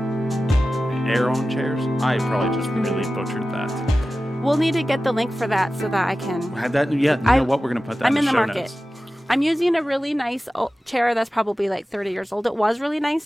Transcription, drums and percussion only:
0.31 shaker
0.49 kick, snare, shaker
0.73 shaker
1.15 shaker
1.34 shaker
1.99 shaker
2.19 shaker
2.85 shaker
3.03 shaker
3.26 shaker
3.68 shaker
3.88 kick, snare, shaker
4.11 shaker
4.53 shaker
4.73 shaker
5.38 shaker
5.58 shaker
6.22 shaker
6.41 shaker
6.64 shaker
7.06 shaker
7.26 kick, snare, shaker
7.50 shaker
7.91 shaker
8.11 shaker
8.76 shaker
8.95 shaker
9.18 shaker
9.60 shaker
9.79 shaker
10.03 shaker
10.45 shaker
10.64 kick, snare, shaker
10.87 shaker
11.28 shaker
11.49 shaker
11.71 shaker
12.13 shaker

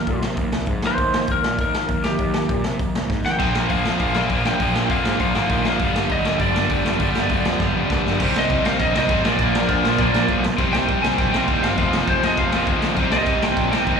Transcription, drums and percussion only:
0.07 kick, open hi-hat
0.23 snare
0.37 kick, open hi-hat
0.52 snare
0.66 kick, open hi-hat
0.82 snare
0.98 kick, open hi-hat
1.14 snare
1.27 kick, open hi-hat
1.44 snare
1.58 kick, open hi-hat
1.75 snare
1.89 kick, open hi-hat
2.04 snare
2.18 kick, open hi-hat
2.34 snare
2.49 kick, open hi-hat
2.64 snare
2.79 kick, open hi-hat
2.95 snare
3.10 kick, snare
3.26 snare
3.39 kick, crash
3.55 snare
3.70 kick, open hi-hat
3.85 snare
3.99 kick, open hi-hat
4.15 snare
4.29 kick, open hi-hat
4.45 snare
4.60 kick, open hi-hat
4.76 snare
4.89 kick, open hi-hat
5.05 snare
5.20 kick, open hi-hat
5.35 snare
5.50 kick, open hi-hat
5.65 snare
5.79 kick, open hi-hat
5.96 snare
6.09 kick, open hi-hat
6.25 snare
6.39 kick, open hi-hat
6.56 snare
6.70 kick, open hi-hat
6.86 snare
6.99 kick, open hi-hat
7.15 snare
7.29 kick, open hi-hat
7.45 snare
7.60 kick, snare
7.90 kick, snare
8.06 snare
8.20 kick, crash
8.36 snare
8.50 kick, crash
8.65 snare
8.80 kick, crash
8.96 snare
9.09 kick, crash
9.25 snare
9.39 kick, crash
9.55 snare
9.69 kick, crash
9.85 snare
9.99 kick, crash
10.14 snare
10.29 kick, crash
10.44 snare
10.58 kick, crash
10.74 snare
10.88 kick, crash
11.04 snare
11.18 kick, crash
11.34 snare
11.48 kick, crash
11.64 snare
11.78 kick, crash
11.93 snare
12.08 kick, crash
12.23 snare
12.38 kick, crash
12.52 snare
12.67 kick, crash
12.82 snare
12.96 kick, crash
13.12 snare
13.26 kick, crash
13.43 snare
13.57 kick, crash
13.73 snare
13.87 kick, crash

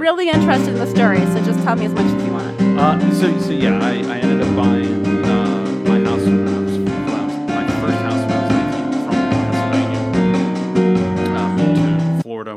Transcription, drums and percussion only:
0.33 kick, snare
0.54 cross-stick, snare
0.74 snare
0.95 kick, snare
1.15 kick, cross-stick, snare
1.35 snare
1.57 snare
1.76 kick, snare
1.97 kick, cross-stick, snare
2.18 snare
2.38 snare
2.58 kick, snare
2.79 kick, cross-stick, snare
2.99 snare
3.20 cross-stick, snare
3.40 kick, snare
3.60 kick, snare
3.81 cross-stick, snare
4.02 snare
4.22 kick, snare
4.42 kick, cross-stick, snare
4.62 snare
4.82 snare
5.03 kick, snare
5.24 kick, cross-stick, snare
5.44 snare
5.65 snare
5.85 kick, snare
6.05 kick, cross-stick, snare
6.26 snare
6.46 cross-stick, snare
6.66 kick, snare
6.87 kick, snare
7.07 cross-stick, snare
7.28 snare
7.48 kick, snare
7.68 kick, cross-stick, snare
7.89 snare
8.09 snare
8.29 kick, snare
8.50 kick, cross-stick, snare
8.71 snare
8.91 snare
9.11 kick, snare
9.32 kick, cross-stick, snare
9.52 snare
9.73 cross-stick, snare
9.93 kick, snare
10.14 kick, snare
10.34 cross-stick, snare
10.54 snare
10.75 kick, snare
10.95 kick, cross-stick, snare
11.15 snare
11.36 snare
11.57 kick, snare
11.77 kick, cross-stick, snare
11.98 snare
12.19 snare

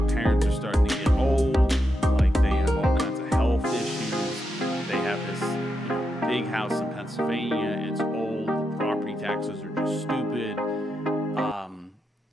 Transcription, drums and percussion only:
0.09 closed hi-hat, cabasa
0.42 cross-stick, closed hi-hat
0.74 kick, closed hi-hat, cabasa
0.90 snare, clap
1.06 kick, closed hi-hat, high woodblock
1.38 closed hi-hat, cabasa
1.54 kick
1.71 snare, clap, closed hi-hat
2.03 closed hi-hat, cabasa, high woodblock
2.19 kick
2.35 kick, closed hi-hat
2.51 high woodblock
2.67 closed hi-hat, cabasa
2.99 cross-stick, snare, closed hi-hat, high woodblock
3.32 closed hi-hat, cabasa

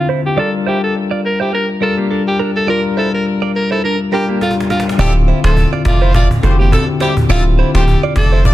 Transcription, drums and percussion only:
4.41 cajon slap
4.51 cajon slap
4.60 cajon slap
4.70 cajon slap
4.80 cajon slap
4.89 cajon slap
4.99 cajon bass
5.15 cajon slap
5.28 cajon slap
5.44 cajon slap
5.57 cajon bass
5.73 cajon slap
5.85 cajon bass, cajon slap
6.01 cajon slap
6.14 cajon bass
6.31 cajon bass
6.43 cajon slap
6.59 cajon slap
6.72 cajon bass, cajon slap
6.88 cajon slap
7.00 cajon slap
7.17 cajon bass
7.30 cajon bass
7.45 cajon slap
7.59 cajon slap
7.75 cajon slap
7.88 cajon bass
8.03 cajon slap
8.16 cajon bass, cajon slap
8.32 cajon slap
8.45 cajon bass

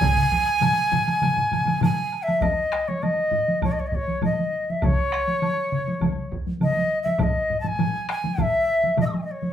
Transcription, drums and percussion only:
0.01 taiko, taiko low-mid, taiko mid, taiko high, high woodblock
0.17 taiko low-mid, taiko mid
0.32 taiko, taiko high, high woodblock
0.46 high woodblock
0.61 taiko low-mid, taiko mid, taiko high, high woodblock
0.92 taiko low-mid, taiko mid, taiko high, high woodblock
1.07 taiko high, high woodblock
1.22 taiko low-mid, taiko mid, taiko high, high woodblock
1.37 taiko low-mid, taiko mid
1.52 taiko low-mid, taiko mid, taiko high, high woodblock
1.65 taiko low-mid, taiko mid, taiko high, high woodblock
1.81 taiko low-mid, taiko mid, taiko high, high woodblock
2.12 high woodblock
2.27 taiko high, high woodblock
2.41 taiko, taiko low-mid, taiko high, high woodblock
2.72 taiko rim
2.88 taiko high
3.03 taiko high, high woodblock
3.32 taiko low-mid
3.48 taiko high
3.62 taiko, taiko low-mid, taiko high, high woodblock
3.92 taiko
4.08 taiko high
4.22 taiko low-mid, taiko high, high woodblock
4.39 taiko high
4.70 taiko high
4.82 taiko, taiko mid, taiko high, high woodblock
5.12 taiko rim
5.27 taiko high
5.42 taiko high, high woodblock
5.72 taiko mid
5.88 taiko high
6.01 taiko, taiko mid, taiko high, high woodblock
6.32 taiko
6.47 taiko high
6.61 taiko mid, taiko high, high woodblock
6.76 taiko high
7.06 taiko high
7.19 taiko, taiko low-mid, taiko high, high woodblock
7.50 taiko low-mid
7.64 taiko low-mid, taiko high
7.79 taiko low-mid, taiko high, high woodblock
8.09 taiko rim
8.24 taiko high
8.38 taiko, taiko low-mid, taiko high, high woodblock
8.84 taiko high
8.97 taiko low-mid, taiko high, high woodblock
9.14 taiko high
9.42 taiko high

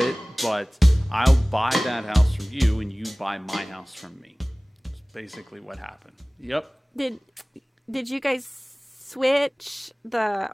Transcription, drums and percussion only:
0.38 closed hi-hat
0.82 kick, closed hi-hat
1.26 kick, closed hi-hat
1.71 cross-stick, closed hi-hat
2.15 kick, closed hi-hat
2.40 closed hi-hat
2.60 kick, closed hi-hat
3.05 closed hi-hat
3.48 closed hi-hat
3.53 cross-stick
3.96 closed hi-hat
4.40 kick, closed hi-hat
4.85 kick, closed hi-hat
5.09 closed hi-hat
5.30 cross-stick, closed hi-hat
5.73 kick, closed hi-hat
5.98 closed hi-hat
6.18 kick, closed hi-hat
6.43 kick
6.63 closed hi-hat
7.06 closed hi-hat
7.11 cross-stick
7.54 closed hi-hat

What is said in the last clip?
it, but I'll buy that house from you, and you buy my house from me." That's basically what happened. Yep. Did did you guys switch the